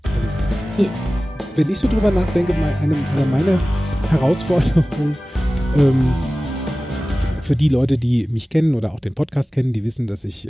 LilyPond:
<<
  \new Staff \with { instrumentName = "Tonewheel organ" } { \time 4/4 \key g \major \tempo 4 = 137 <b d' g' d''>4 <e' a' e''>4 <b d' g' d''>2~ | <b d' g' d''>1~ | <b d' g' d''>4 <e' a' e''>4 <d' g' b' g''>2 | <fis' b' fis''>4 <d' g' b' g''>2. |
<d' g' b' g''>8 r2. r8 | }
  \new Staff \with { instrumentName = "Overdriven electric guitar" } { \clef bass \time 4/4 \key g \major <g, d g>4 <a, e a>4 <b, fis b>8 r4. | <d a d'>8 <g, d g>4 <g d' g'>8 <g, d>8 <g, d g>4 <f c' f'>8 | <g, d g>4 <a, e a>4 <b, fis b>8 r4. | <b, fis b>4 <g, d g>8 <e b e'>8 <d a d'>8 <c g c'>8 <d a d'>8 <c g c'>8 |
<g, d g b d' g'>8 r2. r8 | }
  \new Staff \with { instrumentName = "Picked electric bass" } { \clef bass \time 4/4 \key g \major g,,4 a,,4 b,,8 r4. | d,8 g,,4 g,8 g,,8 g,,4 f,8 | g,,4 a,,4 b,,8 r4. | b,,4 g,,8 e,8 d,8 c,8 d,8 c,8 |
g,,8 r2. r8 | }
  \new DrumStaff \with { instrumentName = "Drums" } \drummode { \time 4/4 <hh bd>8 hh16 <hh bd>16 <hh sn>8 hh16 hh16 hh16 bd16 hh8 <hh sn>8 hh8 | <hh bd>8 <hh bd>8 <hh sn>8 <hh bd>16 hh16 hh8 hh16 hh16 <hh sn>8 <hh sn>8 | <hh bd>8 hh16 <hh bd>16 <hh sn>8 hh16 hh16 hh16 bd16 hh8 <hh sn>8 hh8 | <hh bd>8 <hh bd>8 <hh sn>8 <hh bd>16 hh16 hh8 hh16 hh16 <hh sn>8 sn16 tomfh16 |
<hho bd tomfh>4 r4 r4 r4 | }
>>